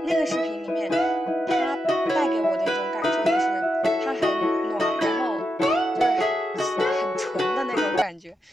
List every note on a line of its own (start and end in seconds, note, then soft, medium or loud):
0.00 0.10 D#4 medium
0.00 0.10 G#4 medium
0.00 0.10 E5 medium
0.09 0.29 D#4 soft
0.09 0.30 E4 soft
0.09 0.30 B4 soft
0.09 0.31 D#5 medium
0.29 0.68 D#4 soft
0.29 0.68 E4 medium
0.29 0.68 G#4 soft
0.29 0.67 B4 medium
0.29 1.24 E5 medium
0.68 0.89 D#4 soft
0.68 0.89 E4 soft
0.68 0.90 B4 soft
0.89 1.27 D#4 medium
0.89 1.26 E4 medium
0.89 1.27 G#4 medium
0.89 1.25 B4 medium
0.89 1.46 B4 medium
0.89 1.46 F#5 medium
1.26 1.47 D#4 soft
1.26 1.47 E4 soft
1.26 1.46 B4 medium
1.47 1.85 E4 medium
1.47 1.85 F#4 medium
1.47 1.85 B4 medium
1.47 1.83 E5 medium
1.47 1.88 E5 medium
1.85 2.05 E4 soft
1.85 2.05 F#4 soft
1.85 2.09 D#5 medium
1.85 2.05 E5 soft
1.89 2.07 F#4 medium
2.05 2.43 E4 medium
2.05 2.44 F#4 medium
2.05 2.44 B4 medium
2.05 2.42 E5 medium
2.09 2.63 E4 medium
2.09 2.69 C#5 medium
2.43 2.66 E4 soft
2.43 2.65 F#4 soft
2.43 2.65 E5 medium
2.65 3.01 E4 medium
2.65 3.04 E4 medium
2.65 3.04 F#4 medium
2.65 3.03 B4 medium
2.65 3.02 E5 medium
3.03 3.23 D#4 medium
3.03 3.24 E4 soft
3.03 3.24 F#4 soft
3.03 3.25 B4 medium
3.03 3.24 E5 soft
3.24 3.62 E4 medium
3.24 3.62 F#4 medium
3.24 3.62 B4 medium
3.24 3.80 B4 medium
3.24 3.61 E5 medium
3.24 3.86 F#5 medium
3.62 3.83 E4 soft
3.62 3.83 F#4 soft
3.62 3.83 E5 soft
3.83 4.20 E4 medium
3.83 4.21 F#4 medium
3.83 4.19 A4 medium
3.83 4.21 C#5 medium
3.83 4.22 E5 medium
4.20 4.41 E4 soft
4.20 4.40 F#4 soft
4.20 4.76 F#4 medium
4.20 4.42 A4 soft
4.20 4.80 D#5 medium
4.41 4.78 E4 medium
4.41 4.79 F#4 medium
4.41 4.78 A4 medium
4.41 4.79 C#5 medium
4.79 5.01 E4 soft
4.79 4.99 F#4 medium
4.79 5.00 F#4 soft
4.79 5.00 A4 medium
4.79 5.02 D#5 medium
5.01 5.55 E4 medium
5.01 5.39 E4 medium
5.01 5.39 F#4 medium
5.01 5.37 A4 medium
5.01 5.39 C#5 medium
5.01 5.62 C#5 medium
5.39 5.58 E4 soft
5.39 5.58 F#4 soft
5.39 5.59 A4 soft
5.59 5.96 E4 medium
5.59 5.96 F#4 medium
5.59 5.94 A4 medium
5.59 5.95 A4 medium
5.59 5.97 C#5 medium
5.59 6.00 F#5 loud
5.95 6.18 E4 soft
5.95 6.17 F#4 soft
5.95 6.17 A4 soft
6.01 6.19 A4 medium
6.01 6.20 F#5 medium
6.17 6.55 F#4 medium
6.17 6.54 G#4 medium
6.17 6.53 A4 medium
6.17 6.55 C#5 medium
6.22 6.55 E5 medium
6.54 6.77 F#4 soft
6.54 6.77 F#4 medium
6.54 6.77 G#4 soft
6.54 6.76 A4 soft
6.60 6.79 D#5 medium
6.77 7.15 F#4 medium
6.77 7.33 F#4 medium
6.77 7.14 G#4 medium
6.77 7.13 A4 medium
6.77 7.14 C#5 medium
6.77 7.26 C#5 medium
7.15 7.34 F#4 soft
7.15 7.34 G#4 soft
7.15 7.35 A4 soft
7.26 7.39 B4 medium
7.34 7.73 F#4 medium
7.34 7.73 G#4 medium
7.34 7.71 A4 medium
7.34 7.72 C#5 soft
7.39 7.72 F#4 medium
7.39 7.76 B4 medium
7.72 7.93 F#4 soft
7.72 7.93 G#4 soft
7.72 7.93 A4 medium
7.77 7.95 D#4 medium
7.77 7.97 B4 medium
7.93 8.02 F#4 medium
7.93 8.02 G#4 medium
7.93 8.02 A4 medium
7.93 8.02 C#5 medium
7.97 8.02 C#5 medium
7.97 8.02 G#5 medium